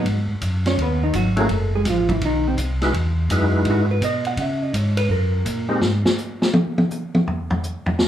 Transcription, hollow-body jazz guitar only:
0.67 C#4 C#5
0.82 B3 B4
1.03 D#3 D#4
1.16 F#3 F#4
1.40 A#3 A#4
1.53 A3 A4
1.75 G#3 G#4
1.90 F3 F4
2.11 E3 E4
2.25 D#3 D#4
2.47 C3 C4
3.71 F#4
3.91 B4
4.05 D#5
4.27 F#5
4.42 E5
4.62 D#5
4.76 C#5
4.97 B4
5.11 A#4

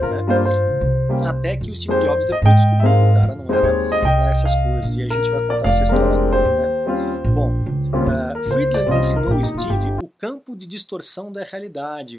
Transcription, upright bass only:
0.03 G2
0.67 C#2
0.81 C2
1.61 F2
2.29 muted upright bass stroke
2.42 G#2
3.22 F2
3.63 D#2
4.02 C2
4.83 A#1
5.64 F1
6.45 D#2
7.24 A#1
7.66 C#2
8.06 D#2
8.46 C#2
8.87 C2
9.27 A#1
9.41 G1
9.54 D#1
9.68 G1

